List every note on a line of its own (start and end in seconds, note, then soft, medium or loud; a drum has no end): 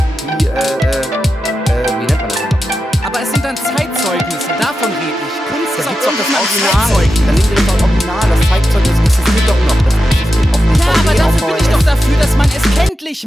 0.00 3.32 A3 medium
0.00 3.32 E4 medium
0.00 3.32 G4 medium
0.00 3.32 B4 medium
0.00 3.32 C5 medium
0.00 0.17 G5 medium
0.00 riser medium
0.19 closed hi-hat medium
0.29 0.49 G5 medium
0.40 kick medium
0.40 closed hi-hat medium
0.61 0.74 G5 medium
0.61 closed hi-hat soft
0.64 closed hi-hat medium
0.68 closed hi-hat medium
0.82 1.02 E5 medium
0.82 kick medium
0.93 closed hi-hat medium
1.03 closed hi-hat soft
1.14 1.33 D5 medium
1.24 kick medium
1.24 closed hi-hat medium
1.45 1.58 E5 medium
1.45 closed hi-hat medium
1.66 1.80 G5 medium
1.66 kick medium
1.66 closed hi-hat medium
1.88 2.07 G5 medium
1.88 closed hi-hat medium
2.09 kick medium
2.09 closed hi-hat medium
2.19 2.32 F5 medium
2.30 closed hi-hat soft
2.33 closed hi-hat medium
2.37 2.60 A5 medium
2.37 closed hi-hat medium
2.51 kick medium
2.62 closed hi-hat medium
2.72 2.92 G5 medium
2.72 closed hi-hat medium
2.93 kick loud
2.93 closed hi-hat medium
3.04 3.23 A5 medium
3.14 closed hi-hat medium
3.35 5.03 C4 medium
3.35 6.70 F4 medium
3.35 6.70 A4 medium
3.35 3.55 F5 medium
3.35 kick loud
3.35 closed hi-hat medium
3.57 closed hi-hat medium
3.67 3.87 F5 medium
3.78 kick loud
3.78 closed hi-hat medium
3.99 4.12 F5 medium
3.99 closed hi-hat soft
4.02 closed hi-hat medium
4.06 closed hi-hat medium
4.20 4.40 F5 medium
4.20 kick loud
4.31 closed hi-hat medium
4.41 closed hi-hat medium
4.52 4.71 F5 medium
4.62 kick loud
4.62 closed hi-hat medium
4.83 4.96 F5 medium
4.83 closed hi-hat soft
5.04 6.72 D3 medium
5.04 6.72 D4 medium
5.04 6.72 E4 medium
5.89 reverse cymbal medium
6.31 snare medium
6.45 snare medium
6.59 snare loud
6.73 7.35 A1 loud
6.73 6.81 A3 medium
6.73 12.89 E4 medium
6.73 6.81 E4 medium
6.73 12.89 A4 medium
6.73 6.81 A4 medium
6.73 12.89 C5 medium
6.73 kick loud
6.73 closed hi-hat medium
6.73 crash loud
6.73 impact medium
6.95 closed hi-hat medium
7.05 kick medium
7.16 closed hi-hat medium
7.37 7.78 G1 medium
7.37 kick loud
7.37 closed hi-hat medium
7.40 closed hi-hat medium
7.44 closed hi-hat medium
7.58 snare loud
7.58 clap loud
7.69 closed hi-hat medium
7.79 7.99 A1 loud
7.79 closed hi-hat medium
8.00 closed hi-hat medium
8.22 8.83 A1 loud
8.22 closed hi-hat medium
8.42 8.54 A3 medium
8.42 8.54 E4 medium
8.42 8.54 A4 medium
8.42 kick loud
8.42 closed hi-hat medium
8.64 closed hi-hat medium
8.85 9.04 A1 loud
8.85 closed hi-hat medium
9.06 9.68 B1 medium
9.06 kick loud
9.06 closed hi-hat soft
9.10 closed hi-hat medium
9.13 closed hi-hat medium
9.27 snare loud
9.27 clap loud
9.38 9.45 A3 medium
9.38 9.45 E4 medium
9.38 9.45 A4 loud
9.38 closed hi-hat medium
9.48 closed hi-hat medium
9.69 10.10 A1 loud
9.69 closed hi-hat medium
9.80 kick medium
9.91 closed hi-hat medium
10.11 10.73 A1 loud
10.11 10.19 A3 medium
10.11 10.19 E4 medium
10.11 10.19 A4 medium
10.11 kick loud
10.11 closed hi-hat medium
10.33 closed hi-hat medium
10.43 kick medium
10.54 closed hi-hat medium
10.75 11.16 G1 medium
10.75 kick loud
10.75 closed hi-hat soft
10.78 closed hi-hat medium
10.82 closed hi-hat medium
10.96 snare loud
10.96 clap loud
11.07 closed hi-hat medium
11.17 11.37 A1 loud
11.17 closed hi-hat medium
11.38 closed hi-hat medium
11.59 12.21 A1 loud
11.59 closed hi-hat medium
11.81 kick loud
11.81 closed hi-hat medium
12.02 closed hi-hat medium
12.23 12.42 A1 loud
12.23 closed hi-hat medium
12.44 12.74 A1 medium
12.44 kick loud
12.44 closed hi-hat soft
12.48 closed hi-hat medium
12.51 closed hi-hat medium
12.55 closed hi-hat soft
12.65 snare loud
12.65 clap medium
12.76 12.89 A1 medium
12.76 closed hi-hat medium